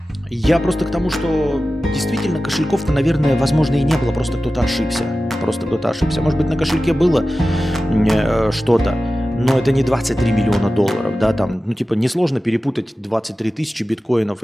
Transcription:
0.10 upright bass G1
0.43 upright bass G#1, steel-string acoustic guitar G#3 C4 D#4 A#4, kick
0.97 upright bass G#1
1.12 steel-string acoustic guitar G#3 C4 D#4 A#4, clap
1.49 steel-string acoustic guitar C4 D#4 A#4
1.83 upright bass G#1, steel-string acoustic guitar G#3 C4 D#4 A#4, kick
2.18 clap
2.53 steel-string acoustic guitar G#3 C4 D#4 A#4, clap
2.87 upright bass A#1, steel-string acoustic guitar C#4 F4 C5, kick
3.23 upright bass A#1, steel-string acoustic guitar A#2 A#3 C#4 F4 C5
3.75 upright bass A#1
3.92 steel-string acoustic guitar A#3 C#4 F4 C5, clap
4.27 steel-string acoustic guitar C#4 F4 C5
4.61 steel-string acoustic guitar A#2 A#3 C#4 F4 C5, kick
4.96 upright bass F2, clap
5.31 steel-string acoustic guitar A#3 C#4 F4 C5, clap
5.66 upright bass G1, steel-string acoustic guitar C#4 F4 C5
6.01 upright bass F1, steel-string acoustic guitar F2 D#3 F3 C4 D#4 A4, kick
6.54 upright bass F1
6.70 steel-string acoustic guitar D#3 C4 D#4 A4, clap
7.05 steel-string acoustic guitar D#3 C4 D#4 A4
7.38 upright bass F1, steel-string acoustic guitar F2 D#3 F3 C4 D#4 A4, kick
7.75 clap
8.09 steel-string acoustic guitar D#3 C4 D#4 A4, clap
8.46 upright bass A1
8.77 upright bass A#1, steel-string acoustic guitar A#2 A#3 C#4 F4 C5, kick
9.32 upright bass A#1
9.48 steel-string acoustic guitar A#3 C#4 F4 C5, clap
9.83 steel-string acoustic guitar C#4 F4 C5
10.17 steel-string acoustic guitar A#2 A#3 C#4 F4 C5, kick
10.53 upright bass F2, clap
10.87 steel-string acoustic guitar A#3 C#4 F4 C5, clap
11.23 upright bass G1

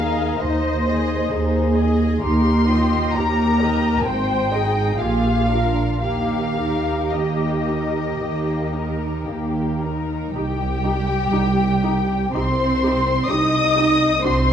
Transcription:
Already playing: cello section D#2, double bass section D#2, violin section G#4 D#5 F5, viola section A#4
0.39 cello section D#2, double bass section D#2, violin section D#4 C5 D#5, viola section C5
0.87 violin section G#4 D#5
1.30 cello section D#2, double bass section D#2, violin section D#4 C5, viola section G#4
1.78 violin section G#4 D#5
2.22 cello section D#2, double bass section D#2, violin section D#4 A#4 C6, viola section G4
2.69 viola section F4, violin section G4 D#5
3.13 double bass section D#2, cello section D#2, violin section D#4 A#4 A#5, viola section G4
3.61 violin section G4 D#5, viola section A#4
4.04 double bass section G#1, cello section G#2, violin section C4 C5 G5, viola section C5
4.50 violin section D#4 D#5, viola section G#4
4.98 double bass section A#1, cello section A#2, violin section F4 G#4 F5, viola section G4
5.49 violin section D4 A#4, viola section F4
6.01 double bass section D#2, cello section D#3, violin section A#3 G4 F5, viola section G4
6.59 violin section D#4 A#4
7.12 double bass section D#2, cello section D#3, violin section A#3 G4 D#5
7.69 violin section D#4 A#4
8.21 double bass section D#2, cello section D#3, violin section A#3 G4
8.75 violin section D#4 A#4
9.27 double bass section D#2, cello section D#3, violin section A#3 G4
9.84 violin section D#4 A#4
10.34 double bass section C2, cello section G3, viola section D#4 G4, violin section G4 G5
10.84 viola section D#4 G4
11.31 double bass section C2, viola section D#4 G4
11.83 viola section D#4 G4
12.33 double bass section C2, cello section C4, viola section D#4 G4, violin section C5 C6
12.82 viola section D#4 G4
13.28 double bass section C2, viola section D#4 G4, cello section D#4, violin section D#5 D#6
13.76 viola section D#4 G4
14.23 double bass section C2, cello section C4, viola section D4 F#4, violin section C5 C6

